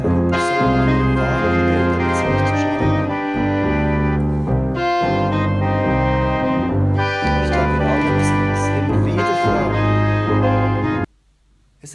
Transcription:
<<
  \new Staff \with { instrumentName = "Bandoneon" } { \time 4/4 \key c \minor \tempo 4 = 109 << { r8 f''4 ees''8 c''4. c''8~ | c''8 d''8 ees''8 d''2 r8 | r8 f''4 ees''8 c''4. c''8 | r8 g''4 f''8 d''4. d''8 |
r8 f''4 ees''4~ ees''16 c''8. ees''8 | } \\ { r8 <aes' c''>4. <f' aes'>4. <ees' g'>8~ | <ees' g'>4. <g' b'>2 r8 | r8 c''4. <ees' g'>2 | r8 <b' d''>4. <g' b'>2 |
r8 <aes' c''>4 <aes' c''>4~ <aes' c''>16 <f' aes'>4~ <f' aes'>16 | } >> }
  \new Staff \with { instrumentName = "Violin" } { \time 4/4 \key c \minor r8 f'4 ees'8 c'4. c'8~ | c'8 d'8 ees'8 d'2 r8 | r8 f'4 ees'8 c'4. c'8 | r8 g'4 f'8 d'4. d'8 |
r8 f'4 ees'4~ ees'16 c'8. ees'8 | }
  \new Staff \with { instrumentName = "Grand piano" } { \clef bass \time 4/4 \key c \minor << { <f, f aes c' aes'>8 r8 <c, c f aes c' aes'>4. <f, f aes c' aes'>4. | <g,, g, ees g c' g'>8 r8 <g,, g, ees g c' g'>8 r8 <g,, g, d g b g'>8 <d, d g b g'>4. | <c, c ees g c' g'>8 r8 <g,, g, ees g c' g'>4. <c, c ees g c' g'>4. | <g,, g, d g b g'>8 r8 <d, d g b g'>4. <g,, g, d g b g'>4. |
<aes,, aes, f aes c' aes'>8 r8 <aes,, aes, f aes c' aes'>4. <aes,, aes, f aes c' aes'>4. | } \\ { r1 | r1 | r2. r8 r32 e,32 f,32 fis,32 | r1 |
r2. r8 r32 e,32 f,32 r32 | } >> }
  \new Staff \with { instrumentName = "Double bass" } { \clef bass \time 4/4 \key c \minor f,8 r8 c,4. f,4. | g,,8 r8 g,,8 r8 g,,8 d,4. | c,8 r8 g,,4. c,4 f,,8 | g,,8 r8 d,4. g,,4. |
aes,,8 r8 aes,,4. aes,,4 f,,8 | }
>>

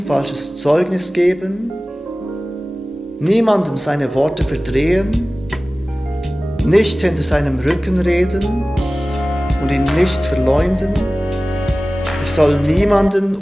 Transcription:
<<
  \new Staff \with { instrumentName = "Soft synth lead" } { \time 6/8 \key des \lydian \tempo 4. = 55 r2. | r2. | r2. | r2 r8 aes''8 |
f''4. ees''4. | des''2~ des''8 ees''8 | }
  \new Staff \with { instrumentName = "Tine electric piano" } { \time 6/8 \key des \lydian << { r2 r16 <aes' f''>16 <f' des''>16 <ees' c''>16~ | <ees' c''>16 r4. r16 <bes' ges''>8 <ges' ees''>16 <f' des''>16~ | <f' des''>16 r4. r16 <bes' g''>16 <aes' f''>8 <g' ees''>16~ | <g' ees''>16 r4. r16 <f' des''>16 <aes' f''>16 <g' ees''>16 <f' des''>16~ |
<f' des''>16 r2 r8. | r2. | } \\ { <aes des' ees' f' c''>2. | <aes des' ees' ges' bes'>2. | <aes c' ees' g' bes'>2. | <g aes des' ees' f' bes'>2. |
<aes des' ees' f' c''>2. | <aes des' ees' ges' bes'>2. | } >> }
  \new Staff \with { instrumentName = "Horn section" } { \time 6/8 \key des \lydian r2. | r2. | r2. | r2. |
<aes c' f'>2~ <aes c' f'>8 r8 | <des' ees' ges'>2~ <des' ees' ges'>8 r8 | }
  \new Staff \with { instrumentName = "String section" } { \time 6/8 \key des \lydian << { r2. | r2. | r2. | r2. |
<ees aes f' c''>2. | <des ges bes ges'>2. | } \\ { r2. | r2. | r2. | r2. |
ees'2.~ | ees'2. | } >> }
  \new Staff \with { instrumentName = "Fingered electric bass" } { \clef bass \time 6/8 \key des \lydian r2. | r2. | aes,,4 g,,8 c,4 d,8 | ees,4 des,4. c,8 |
des,4 c,8 des,4 f,,8 | ges,,4 f,,4. g,,8 | }
  \new DrumStaff \with { instrumentName = "Drums" } \drummode { \time 6/8 r4. r4. | r4. r4. | <hh bd>4 <hh bd>8 <hh ss>4 hh8 | <hh bd>4 <hh bd>8 <hh ss>4 hh8 |
<cymc bd>8 hh8 <hh bd>8 <hc hh>8 hh8 <hh bd>8 | <hh bd>8 hh8 <hh bd>8 <hc hh>8 hh8 <hh bd>8 | }
>>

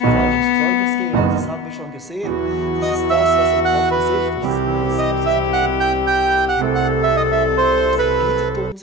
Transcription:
<<
  \new Staff \with { instrumentName = "Bandoneon" } { \time 4/4 \key b \mixolydian \tempo 4 = 110 r1 | \key e \minor r4 dis''8 e''4 fis''8 b'8. r16 | r4 dis''8 e''8 fis''8 g''8 g''8. fis''16~ | fis''16 fis''8 e''16 dis''16 e''8 c''8. b'4 r8 | }
  \new Staff \with { instrumentName = "Cello" } { \time 4/4 \key b \mixolydian b2. r4 | \key e \minor fis'1 | g'1 | a'1 | }
  \new Staff \with { instrumentName = "Bandoneon" } { \time 4/4 \key b \mixolydian <b dis' fis'>8 r4. <b dis' fis'>8 r4. | \key e \minor <b e' fis'>1 | <c' e' g'>1 | <c' a'>1 | }
  \new Staff \with { instrumentName = "Grand piano" } { \clef bass \time 4/4 \key b \mixolydian <b,, b, dis fis b fis'>8 r4. <fis,, fis, dis fis b fis'>8 r4. | \key e \minor <e, e fis b fis'>1 | <c, c e g c' g'>1 | <c, c a c' e'>1 | }
  \new Staff \with { instrumentName = "Double bass" } { \clef bass \time 4/4 \key b \mixolydian b,,8 r4. fis,,8 r4. | \key e \minor e,1 | c,1 | c,1 | }
>>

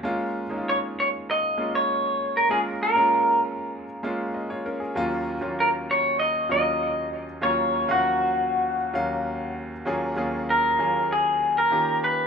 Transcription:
<<
  \new Staff \with { instrumentName = "Clean electric guitar" } { \time 4/4 \key ees \minor \tempo 4 = 98 r4 des''8 des''8 ees''8. des''4 bes'16 | aes'8 bes'4 r2 r8 | r4 bes'8 des''8 ees''8 ees''4 r8 | des''8. ges'2~ ges'8. r8 |
r4 bes'4 aes'8. bes'8. ces''8 | }
  \new Staff \with { instrumentName = "Grand piano" } { \time 4/4 \key ees \minor r1 | r2. ees''16 <f' des''>16 <des' bes'>16 aes'16~ | aes'16 r2. r8. | r1 |
r1 | }
  \new Staff \with { instrumentName = "Grand piano" } { \time 4/4 \key ees \minor <aes bes des' f'>8 r16 <aes bes des' ees' f'>4. r16 <aes bes des' f'>4~ <aes bes des' f'>16 r16 | <aes bes des' f'>8 r16 <aes bes des' f'>4. r16 <aes bes des' f'>4~ <aes bes des' f'>16 r16 | <ees, ges bes des' f'>8 r16 <ees, ges bes des' f'>4. r16 <ees, ges bes des' f'>4~ <ees, ges bes des' f'>16 r16 | <ees, ges bes des' f'>8 r16 <ees, f ges bes des' f''>4. r16 <ees, ges bes des' f''>4~ <ees, ges bes des' f''>16 r16 |
<ees, ges bes des' f' aes'>8 <ees, ges bes des' f' aes'>8. r16 <ees, ges bes des' f' aes'>4. <ees bes des' f' g'>8. r16 | }
>>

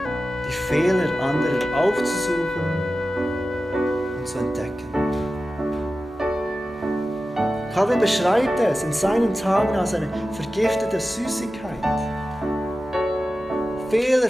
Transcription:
<<
  \new Staff \with { instrumentName = "Oboe" } { \time 4/4 \key b \minor \tempo 4 = 51 b'2.~ b'8 r8 | \key d \major r1 | r1 | }
  \new Staff \with { instrumentName = "Grand piano" } { \time 4/4 \key b \minor << { r2. <d' fis' b'>4 | \key d \major <d' fis' a'>4 <fis' a' d''>4 <a' d'' fis''>8 e''8 <fis' a' d''>4 | <a' cis'' e''>4 <a' cis'' e''>4 <d'' fis'' a''>4 <fis' a' cis''>4 | } \\ { b,,8 <b d' fis'>8 <b d' fis'>8 <b d' fis'>8 fis,8 <b d' fis'>8 <b d'>8 <b d' fis'>8 | d,8 <a d' fis'>4 <a d' fis'>8 a,8 <a d' fis'>4 <a d' fis'>8 | cis,8 <a e'>4 <a e'>8 d,8 <a d' fis'>4 <a d' fis'>8 | } >> }
>>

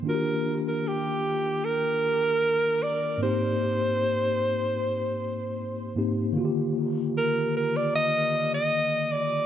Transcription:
<<
  \new Staff \with { instrumentName = "Alto saxophone" } { \time 4/4 \key ees \major \tempo 4 = 76 bes'8. bes'16 g'4 bes'4. d''8 | c''2.~ c''8 r8 | r4 bes'8 bes'16 d''16 ees''8. ees''8. d''8 | }
  \new Staff \with { instrumentName = "Tine electric piano" } { \time 4/4 \key ees \major <ees bes d' f' ges' g'>1 | <aes, bes c' ees' g'>2.~ <aes, bes c' ees' g'>8 <aes, bes c' ees' g'>8 | <d ees bes f' ges' g'>1 | }
>>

